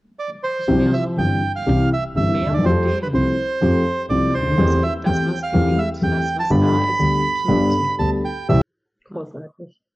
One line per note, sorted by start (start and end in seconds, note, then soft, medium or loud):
0.20 0.30 D5 soft
0.43 0.94 C5 medium
0.68 0.89 C2 medium
0.68 0.89 C3 medium
0.68 0.89 E3 medium
0.68 0.89 G3 medium
0.68 0.89 C4 soft
0.68 0.89 G4 medium
0.93 1.04 E5 medium
1.17 1.38 G1 soft
1.17 1.38 G2 soft
1.17 1.38 E3 soft
1.17 1.38 G3 soft
1.17 1.38 C4 soft
1.17 1.38 G4 soft
1.17 1.52 G5 medium
1.56 1.89 F5 medium
1.66 1.87 C2 medium
1.66 1.87 C3 medium
1.66 1.87 E3 medium
1.66 1.87 G3 soft
1.66 1.87 C4 soft
1.66 1.87 G4 medium
1.93 2.04 E5 medium
2.15 2.36 G1 soft
2.15 2.36 G2 soft
2.15 2.36 E3 soft
2.15 2.36 G3 soft
2.15 2.36 C4 soft
2.15 2.36 G4 soft
2.15 2.54 E5 medium
2.40 2.64 D#2 soft
2.46 2.52 D2 soft
2.52 2.58 D#2 soft
2.52 2.65 D5 medium
2.58 2.64 E2 soft
2.64 2.85 F2 medium
2.64 2.85 F3 medium
2.64 2.85 A3 soft
2.64 2.85 C4 medium
2.64 2.85 G4 medium
2.64 2.98 C5 medium
3.03 3.07 B4 medium
3.13 3.33 C2 soft
3.13 3.33 C3 soft
3.13 3.33 F3 soft
3.13 3.33 A3 soft
3.13 3.33 C4 soft
3.13 3.33 G4 soft
3.13 4.06 C5 medium
3.61 3.81 F2 medium
3.61 3.81 F3 medium
3.61 3.81 A3 medium
3.61 3.81 C4 medium
3.61 3.82 G4 medium
4.10 4.29 C2 medium
4.10 4.30 C2 soft
4.10 4.30 C3 soft
4.10 4.30 F3 soft
4.10 4.30 A3 soft
4.10 4.30 C4 soft
4.10 4.30 G4 soft
4.10 4.34 D5 medium
4.33 4.57 D2 soft
4.33 4.83 C5 medium
4.41 4.46 C#2 soft
4.47 4.52 D2 soft
4.52 4.58 D#2 medium
4.58 4.78 E2 medium
4.58 4.78 E3 medium
4.58 4.78 A3 medium
4.58 4.78 C4 medium
4.58 4.78 G4 medium
4.83 4.94 E5 medium
5.06 5.26 E2 soft
5.06 5.26 E3 soft
5.06 5.26 A3 soft
5.06 5.26 C4 soft
5.06 5.26 G4 soft
5.06 5.39 G5 medium
5.43 5.80 F5 medium
5.54 5.74 E2 medium
5.54 5.75 E2 medium
5.54 5.75 E3 medium
5.54 5.74 A3 medium
5.54 5.74 C4 medium
5.54 5.75 G4 medium
5.79 5.89 E5 medium
6.01 6.22 E2 soft
6.01 6.23 E2 soft
6.01 6.22 E3 soft
6.01 6.23 A3 soft
6.01 6.23 C4 soft
6.01 6.23 G4 soft
6.01 6.37 G5 medium
6.40 6.50 A5 medium
6.50 6.71 G1 medium
6.50 6.71 G2 medium
6.50 6.71 D3 medium
6.50 6.71 G3 medium
6.50 6.71 B3 medium
6.50 6.71 G4 medium
6.50 7.95 B5 medium
6.99 7.20 D2 soft
6.99 7.21 D2 soft
6.99 7.20 D3 soft
6.99 7.20 G3 soft
6.99 7.20 B3 soft
6.99 7.20 G4 soft
7.48 7.70 G1 medium
7.48 7.70 G2 medium
7.48 7.69 D3 medium
7.48 7.70 G3 medium
7.48 7.70 B3 medium
7.48 7.70 G4 medium
7.98 8.20 D2 soft
7.98 8.21 D2 medium
7.98 8.20 D3 soft
7.98 8.20 G3 soft
7.98 8.20 B3 soft
7.98 8.20 G4 soft
7.98 8.10 A5 medium
8.25 8.48 G5 medium
8.49 8.62 C2 medium
8.49 8.62 C3 medium
8.49 8.62 E3 medium
8.49 8.62 G3 medium
8.49 8.62 C4 medium
8.49 8.62 G4 medium
8.49 8.62 E5 medium